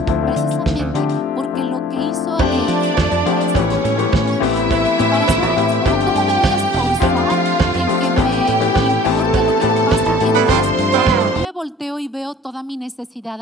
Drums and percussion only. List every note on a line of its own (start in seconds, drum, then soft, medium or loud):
0.07 kick loud
0.07 closed hi-hat medium
0.36 closed hi-hat medium
0.51 closed hi-hat soft
0.66 kick loud
0.66 snare loud
0.95 closed hi-hat medium
1.09 closed hi-hat soft
2.39 kick loud
2.39 crash loud
2.39 cowbell medium
2.54 closed hi-hat soft
2.68 closed hi-hat medium
2.83 closed hi-hat soft
2.97 kick loud
2.97 snare loud
2.97 cowbell medium
3.11 closed hi-hat soft
3.26 closed hi-hat medium
3.41 closed hi-hat soft
3.55 kick loud
3.55 closed hi-hat medium
3.55 cowbell medium
3.70 snare soft
3.70 closed hi-hat soft
3.85 closed hi-hat medium
3.99 closed hi-hat medium
4.12 kick loud
4.12 snare loud
4.12 cowbell medium
4.27 closed hi-hat soft
4.43 open hi-hat medium
4.56 closed hi-hat soft
4.71 kick loud
4.71 closed hi-hat medium
4.71 cowbell medium
4.85 closed hi-hat soft
4.99 closed hi-hat medium
5.14 closed hi-hat soft
5.28 kick loud
5.28 snare loud
5.28 cowbell medium
5.43 closed hi-hat soft
5.58 closed hi-hat medium
5.72 closed hi-hat medium
5.86 kick loud
5.86 closed hi-hat loud
5.86 cowbell medium
6.00 closed hi-hat soft
6.16 closed hi-hat medium
6.29 closed hi-hat medium
6.44 kick loud
6.44 snare loud
6.44 cowbell medium
6.58 closed hi-hat soft
6.73 open hi-hat medium
6.87 closed hi-hat soft
7.02 kick loud
7.02 closed hi-hat medium
7.02 cowbell medium
7.16 closed hi-hat soft
7.30 closed hi-hat medium
7.45 closed hi-hat soft
7.60 kick loud
7.60 snare loud
7.60 cowbell loud
7.74 closed hi-hat soft
7.89 closed hi-hat medium
8.03 closed hi-hat medium
8.16 kick loud
8.16 closed hi-hat loud
8.16 cowbell medium
8.32 closed hi-hat soft
8.47 closed hi-hat medium
8.61 closed hi-hat medium
8.75 kick loud
8.75 snare loud
8.75 cowbell medium
8.89 closed hi-hat soft
9.05 open hi-hat medium
9.18 closed hi-hat soft
9.34 kick loud
9.34 closed hi-hat medium
9.34 cowbell medium
9.48 closed hi-hat soft
9.62 closed hi-hat medium
9.76 closed hi-hat soft
9.91 kick loud
9.91 snare loud
9.91 cowbell medium
10.05 closed hi-hat soft
10.20 closed hi-hat medium
10.34 closed hi-hat medium
10.48 kick loud
10.48 closed hi-hat medium
10.48 cowbell medium
10.63 closed hi-hat medium
10.79 closed hi-hat medium
10.92 closed hi-hat medium
11.06 kick loud
11.06 snare loud
11.06 cowbell medium
11.20 closed hi-hat soft
11.35 open hi-hat medium